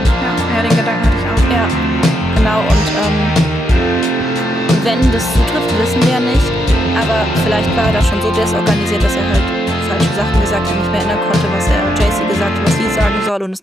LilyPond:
<<
  \new Staff \with { instrumentName = "Tonewheel organ" } { \time 4/4 \key f \mixolydian \tempo 4 = 90 <d' f' bes' f''>2 <c' f' a' f''>2 | <ees' g' bes' g''>4. <c' f' a' f''>2~ <c' f' a' f''>8 | \tuplet 3/2 { <ees' ges' b' ges''>8 <d' f' bes' f''>4~ } <d' f' bes' f''>4 <c' f' a' f''>2 | r8 ees''16 c''16 aes'16 ees''16 c''16 aes'16 f'16 c''16 aes'8 a'4 |
r8 ees''16 c''16 aes'16 ees''16 c''16 aes'16 f'16 c''16 aes'8 a'4 | }
  \new Staff \with { instrumentName = "Tonewheel organ" } { \time 4/4 \key f \mixolydian r1 | r1 | r1 | <f a c'>8 r2. <f a d'>8~ |
<f a d'>2 <f a d'>8 r4. | }
  \new Staff \with { instrumentName = "Overdriven electric guitar" } { \time 4/4 \key f \mixolydian <bes, f bes d'>16 <f bes d'>16 <bes, f bes d'>16 <f bes d'>16 <bes, f bes d'>8 <bes, f bes d'>8 <f, c f a c'>16 <f a c'>16 <c f a c'>16 <f a c'>16 <f, c f a c'>8 <c f a c'>16 <f a c'>16 | <ees g bes ees'>16 <g bes ees'>16 <ees g bes ees'>16 <g bes ees'>16 <ees g bes ees'>8 <f, c f a c'>8. <f a c'>16 <c f a c'>16 <f a c'>16 <f, c f a c'>8 <c f a c'>16 <f a c'>16 | <bes, f bes d'>16 <f bes d'>16 <bes, f bes d'>16 <f bes d'>16 <bes, f bes d'>8 <bes, f bes d'>8 <f, c f a c'>16 <f a c'>16 <c f a c'>16 <f a c'>16 <f, c f a c'>8 <c f a c'>16 <f a c'>16 | f8 a8 f'8 c'8 a8 f'8 c'8 f8 |
f8 a8 f'8 d'8 a8 f'8 d'8 f'8 | }
  \new Staff \with { instrumentName = "Overdriven electric guitar" } { \clef bass \time 4/4 \key f \mixolydian <bes, f bes>2 <f, c f>2 | <ees bes ees'>4. <f, c f>2~ <f, c f>8 | <bes, f bes>2 <f, c f>2 | f4 f'8 c'8 f'8 a8 f8 f8 |
f4 f'8 d'8 f'8 a8 f8 a8 | }
  \new Staff \with { instrumentName = "Picked electric bass" } { \clef bass \time 4/4 \key f \mixolydian bes,,8 f,8 r8 ges,,8 f,,16 f,16 d,8 r16 f,,16 bes,,8 | ees,16 r16 ees,4 f,8 r16 a,4~ a,16 f,16 c,16 | bes,,8 f,8 r8 g,,8 f,,16 f,16 d,8 g,,8 f,,8 | f,,4 f,8 r16 f,,8 r16 f,8. d,16 f,,8~ |
f,,4 f,8 r16 f,,8 r16 f,8. c,8 r16 | }
  \new DrumStaff \with { instrumentName = "Drums" } \drummode { \time 4/4 <hh bd>8 hh8 <hh sn tamb>8 <hh bd>8 <hh bd>8 hh8 <hh sn tamb>8 <hh bd>8 | <cymc bd>8 hh8 <hh sn tamb>8 <hh bd>8 hh8 hh8 <hh sn tamb>8 <hh bd>8 | <hh bd>8 hh8 <hh sn tamb>8 <hh bd>8 <hh bd>8 hh8 sn8 toml16 tomfh16 | <hh bd>8 hh8 <hh sn tamb>8 <hh bd>8 <hh bd>8 hh8 <hh sn tamb>8 <hh bd>8 |
hh8 hh8 <hh sn tamb>8 <hh bd>8 <hh bd>8 hh8 <hh sn tamb>8 <hh bd>8 | }
>>